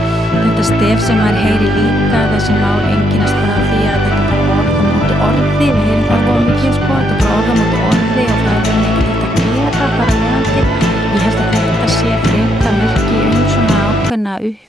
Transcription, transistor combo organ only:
0.00 1.00 E4 medium
1.02 1.23 G4 medium
1.19 1.38 F#4 medium
1.36 2.14 G4 medium
2.11 2.88 F#4 medium
2.83 3.00 E4 medium
3.19 3.40 F#4 medium
3.38 3.95 G4 medium
3.94 4.13 F#4 medium
4.11 4.31 E4 medium
4.28 5.04 D4 medium
5.01 5.40 E4 medium
5.36 6.87 D4 medium
6.81 7.01 F#4 medium
7.00 7.20 G4 medium
7.20 7.76 A4 medium
7.73 7.90 B4 medium
7.92 8.48 A4 medium
8.46 8.63 F#4 medium
8.64 9.33 E4 medium
9.73 9.92 F#4 medium
9.93 9.97 G4 medium
10.02 10.09 B4 medium
10.09 10.64 A4 loud
10.64 10.80 B4 loud
10.84 11.33 A4 medium
11.37 11.55 F#4 medium
11.56 12.22 E4 medium
12.61 12.79 G4 loud
12.80 12.98 F#4 medium
12.96 14.10 E4 loud

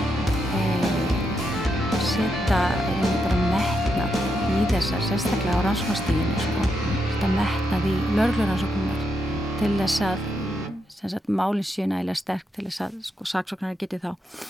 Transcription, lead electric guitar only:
0.00 0.81 D4 medium
1.40 1.52 G4 loud
1.52 1.67 A4 medium
1.67 1.80 C5 medium
1.80 1.94 A4 medium
1.94 2.07 C5 medium
2.08 2.21 D5 medium
2.21 2.33 C5 medium
2.33 2.47 D5 medium
2.48 2.61 F5 medium
2.62 2.75 D5 medium
2.74 2.88 F5 loud
2.88 3.01 G5 medium
3.02 3.29 F5 medium
3.32 4.66 F5 medium

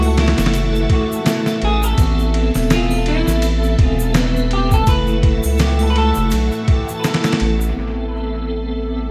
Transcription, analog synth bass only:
0.00 0.35 C#2 medium
0.39 0.87 F#1 medium
1.63 1.95 A1 medium
1.98 2.51 A1 loud
2.56 3.24 E1 medium
3.27 3.76 A1 loud
3.79 4.85 E1 medium
4.88 5.40 F#1 loud
5.45 6.13 C#2 medium
6.17 6.32 F#1 loud
6.33 6.51 B1 medium
7.41 7.73 A1 medium
7.78 9.10 A1 medium

